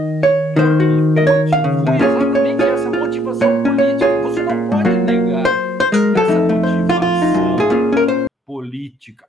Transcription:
hollow-body jazz guitar
Already playing: D#3 D#4 F#4 D#5
0.23 C#5
0.56 D#3 C5
0.80 F#4
1.16 A#4 D#5
1.27 C#5
1.53 F5
1.64 C#3
1.87 C3
1.99 A#2 C#4 F4 G#4 C#5
2.20 C#4
2.35 C#5
2.59 F4 G#4 C#5
2.93 F4
3.41 A#2 C#5
3.65 C#4
3.78 C#5
4.01 F4 G#4 C#5
4.37 F4
4.49 A#2
4.72 G#2
4.85 F#3 A#3 F4 F#4
5.08 A#3
5.45 C5
5.80 C5
5.92 G#3 A#4
6.15 F#3 A4
6.28 F2 A3 D#4
6.49 A3
6.63 C5
6.89 F4
7.02 F4
7.22 D#4
7.34 F#2
7.58 A2 G#4
7.70 A#2 C#4 F4
7.92 C#4
7.97 A#4
8.08 C5

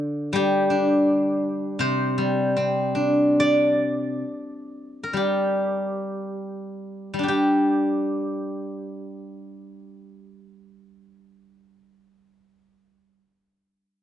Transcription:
guzheng
Already playing: D3 C5
0.33 G3 G4
0.70 D4
1.79 C3 C5
2.18 G3
2.57 C4
2.95 D4
3.40 D5
5.03 A#4
5.13 G3 G4
7.14 G3
7.19 D4
7.23 G4
7.28 G4

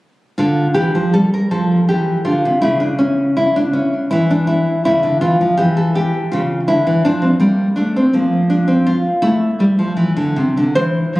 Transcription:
nylon-string guitar
0.38 D3 F4
0.74 E3 G4
0.95 F3
1.14 G3 A4
1.34 A#4
1.51 F3 A4
1.89 E3 G4
2.25 D3 F4
2.45 C3
2.62 C#3 E4
2.80 D4
2.99 C#4
3.37 E4
3.56 D4
3.73 C#4
4.11 E3 E4
4.31 D4
4.47 E4
4.85 C#3 E4
5.03 D3
5.21 E3 F4
5.41 F3
5.57 E3 G4
5.77 A4
5.95 G4
6.32 C#3 F4
6.68 D3 E4
6.87 E3
7.05 F3 D4
7.22 C4
7.40 G3 A#3
7.76 A3 D4
7.96 C4
8.13 F3 A#3
8.50 D4
8.68 C4
8.87 F4
9.22 A3 E4
9.60 G3
9.79 F3
9.97 E3
10.17 D3
10.36 C3
10.57 D3
10.75 E3 C5
11.16 F3

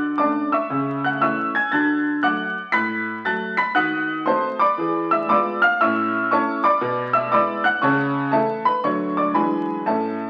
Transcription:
upright piano
Already playing: D3 F#4 F#5 D6 F#6
0.18 D3 A3 C#4 D5 A5 D6
0.52 E5 C#6 E6
0.70 C#3
1.04 F#5 F#6
1.21 E3 A3 C#4 E5 C#6 E6
1.55 G#5 G#6
1.71 D3 F#4 A5 F#6 A6
2.23 F#3 A3 F#4 F#5 D6 F#6
2.72 A2 B5 F#6 B6
3.25 F#3 A3 F#4 A5 F#6 A6
3.57 B5 B6
3.75 D#3 F#4 F#5 D#6 F#6
4.26 A3 C4 F#4 C5 A5 C6
4.59 D5 B5 D6
4.78 E3 G#4
5.11 E5 E6
5.29 G#3 B3 F4 D5 B5 D6
5.62 F5 F6
5.81 A2 C#4 E5 C#6 E6
6.31 A3 C#4 E4 C#5 A5 C#6
6.64 D5 B5 D6
6.81 B2
7.13 E5 E6
7.32 G#3 B3 E4 D5 B5 D6
7.64 F#5 F#6
7.82 C#3 C#5 A5 C#6
8.31 E3 A3 E4 A4 E5 A5
8.65 B4 B5
8.84 D3 F#3 A3 D4 F#4 C#5 C#6
9.17 D5 D6
9.34 E3 F#3 G#3 D4 G#4 B4 G#5 B5
9.86 A2 C#4 A4 E5 A5

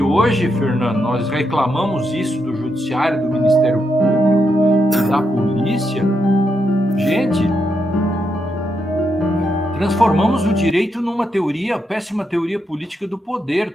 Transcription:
harp
Already playing: F2 G3 C4 G4 A4 C5
0.16 A#2 A#4
0.54 C4 D4
0.94 C3 D5
1.35 C4
1.75 D#4 C5
2.15 C4
2.53 D4
2.93 D#4
3.31 C3 D#5
3.55 A#5
3.79 D#5
4.00 G3 A#3 D#4
4.04 G4
4.25 A#5
4.47 D#5
4.70 G4
4.92 F4
5.15 G4
5.37 C3 D5
5.59 G5
5.81 D5
6.01 G3 D4 F4
6.24 G5
6.47 D5
6.67 F4
6.88 D#4
7.09 F4
7.30 F2 D5
7.51 G#5
7.70 D5
7.92 G#3 D4 F4
8.12 G#5
8.34 D5
8.57 F4
8.78 D#4
8.98 F4
9.20 F2 D5
9.43 G5
9.64 D5
9.87 G3 D4 F4
10.07 G5
10.28 D5
10.49 F4

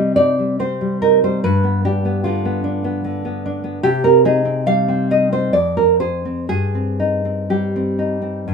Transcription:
nylon-string guitar
Already playing: C3 G3 C4 D#4 D#5
0.16 D#4 D5
0.39 G3
0.59 C4 C5
0.81 G3
1.02 D#4 A#4
1.24 G3 C5
1.44 G2 B4
1.64 B3
1.85 D4 G4
2.05 B3
2.24 D3 F4
2.45 B3
2.64 D4
2.84 B3
3.04 D3
3.25 B3
3.46 D4
3.64 B3
3.83 C3 G4
4.04 C4 A#4
4.25 D#4 G#4
4.45 C4
4.66 G3 F5
4.88 C4
5.11 D#4 D#5
5.32 C4 C5
5.53 F2 D5
5.77 C4 A#4
6.00 G#4 C5
6.25 C4
6.49 G2 G#4
6.75 C4
7.00 D#4
7.25 C4
7.50 G3 G4
7.76 C4
7.99 D#4
8.22 C4
8.48 G2

